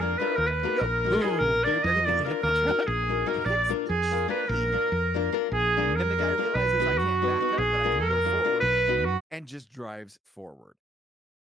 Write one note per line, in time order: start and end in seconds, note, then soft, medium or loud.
0.00 0.15 F2 medium
0.00 0.15 A#3 medium
0.00 0.15 D4 soft
0.00 0.16 F4 soft
0.00 0.20 A#4 medium
0.00 0.19 A#4 medium
0.00 0.16 A#4 medium
0.18 0.34 A#3 medium
0.18 0.34 D4 medium
0.18 0.34 F4 soft
0.18 0.34 A#4 medium
0.18 0.37 B4 medium
0.18 0.38 B4 medium
0.36 0.64 D#2 medium
0.36 0.49 A#4 loud
0.36 0.50 A#4 medium
0.47 0.80 B4 medium
0.47 0.82 B4 medium
0.63 0.77 A#3 medium
0.63 0.78 D#4 medium
0.63 0.78 F#4 medium
0.63 0.78 A#4 medium
0.79 1.17 A#1 medium
0.79 1.23 A#4 medium
0.79 1.22 A#4 medium
1.04 1.18 A#3 soft
1.04 1.18 D#4 soft
1.04 1.19 F#4 soft
1.04 1.19 A#4 medium
1.22 1.36 A#3 medium
1.22 1.37 D#4 soft
1.22 1.37 F#4 medium
1.22 1.40 G#4 medium
1.22 1.41 G#4 medium
1.22 1.38 A#4 medium
1.38 1.67 A#1 medium
1.38 1.66 A#4 loud
1.38 1.66 A#4 medium
1.64 1.80 A#3 medium
1.64 1.80 D4 medium
1.64 1.80 F4 medium
1.64 1.81 A#4 medium
1.64 1.84 D5 medium
1.83 2.20 F2 loud
1.83 2.07 D#5 loud
2.05 2.21 A#3 medium
2.05 2.21 D4 soft
2.05 2.21 F4 soft
2.05 2.22 A#4 medium
2.05 2.24 D5 medium
2.05 2.26 D5 medium
2.25 2.39 A#3 medium
2.25 2.39 D4 medium
2.25 2.39 F4 medium
2.25 2.42 A#4 medium
2.25 2.43 A#4 medium
2.25 2.40 A#4 medium
2.43 2.69 D#2 medium
2.43 2.88 A#4 loud
2.43 2.84 A#4 medium
2.67 2.82 A#3 medium
2.67 2.83 D#4 medium
2.67 2.83 F#4 medium
2.67 2.83 A#4 medium
2.87 3.23 A#1 loud
2.87 3.29 G#4 medium
2.87 3.28 G#4 medium
3.09 3.23 A#3 soft
3.09 3.23 D#4 soft
3.09 3.23 F#4 soft
3.09 3.24 A#4 medium
3.26 3.41 A#3 medium
3.26 3.41 D#4 medium
3.26 3.42 F#4 medium
3.26 3.47 A#4 medium
3.26 3.46 A#4 medium
3.26 3.42 A#4 medium
3.45 3.72 A#1 medium
3.45 3.70 D5 loud
3.45 3.70 D5 medium
3.69 3.85 A#3 medium
3.69 3.85 D4 soft
3.69 3.85 F4 medium
3.69 3.85 A#4 medium
3.89 4.25 F2 medium
3.89 4.27 G#4 medium
4.11 4.26 A#3 soft
4.11 4.26 D4 medium
4.11 4.26 F4 medium
4.11 4.26 A#4 medium
4.28 4.43 A#3 medium
4.28 4.44 D4 medium
4.28 4.44 F4 medium
4.28 4.44 A#4 medium
4.28 4.50 B4 medium
4.28 4.48 B4 medium
4.48 4.75 A#1 medium
4.48 5.33 A#4 loud
4.48 5.34 A#4 medium
4.72 4.88 A#3 medium
4.72 4.88 D4 soft
4.72 4.88 F4 soft
4.72 4.89 A#4 medium
4.92 5.28 F2 medium
5.14 5.29 A#3 medium
5.14 5.29 D4 medium
5.14 5.29 F4 medium
5.14 5.30 A#4 medium
5.32 5.47 A#3 medium
5.32 5.47 D4 medium
5.32 5.48 F4 medium
5.32 5.48 A#4 medium
5.52 5.95 A#1 medium
5.52 5.97 G#4 loud
5.52 5.93 G#4 medium
5.77 5.92 A#3 medium
5.77 5.92 D4 medium
5.77 5.92 F4 medium
5.77 5.92 A#4 medium
5.95 6.31 F2 medium
5.95 6.56 A#4 medium
6.18 6.32 A#3 soft
6.18 6.33 D4 medium
6.18 6.33 F4 soft
6.18 6.33 A#4 medium
6.38 6.52 A#3 medium
6.38 6.52 D4 medium
6.38 6.52 F4 medium
6.38 6.52 A#4 medium
6.55 6.99 B1 medium
6.55 6.99 B4 loud
6.55 7.00 B4 medium
6.80 6.95 B3 medium
6.80 6.95 D#4 medium
6.80 6.95 F#4 medium
6.80 6.96 B4 medium
6.98 7.35 F#2 medium
6.98 7.60 F#4 medium
6.98 7.59 F#4 medium
7.22 7.36 B3 medium
7.22 7.36 D#4 medium
7.22 7.36 F#4 soft
7.22 7.37 B4 medium
7.41 7.55 B3 medium
7.41 7.55 D#4 medium
7.41 7.55 F#4 medium
7.41 7.56 B4 medium
7.58 8.02 A#1 medium
7.58 8.00 G#4 loud
7.58 8.03 G#4 medium
7.84 7.99 A#3 medium
7.84 7.99 D4 medium
7.84 7.99 F4 medium
7.84 8.00 A#4 medium
8.01 8.38 F2 loud
8.01 8.58 A#4 loud
8.01 8.58 A#4 medium
8.25 8.39 A#3 medium
8.25 8.40 D4 soft
8.25 8.40 F4 medium
8.25 8.40 A#4 medium
8.44 8.58 A#3 medium
8.44 8.59 D4 medium
8.44 8.59 F4 medium
8.44 8.59 A#4 medium
8.60 9.05 B1 medium
8.60 9.07 B4 loud
8.60 9.04 B4 medium
8.88 9.02 B3 medium
8.88 9.03 D#4 medium
8.88 9.03 F#4 medium
8.88 9.03 B4 medium
9.05 9.21 F#2 medium
9.05 9.21 F#4 medium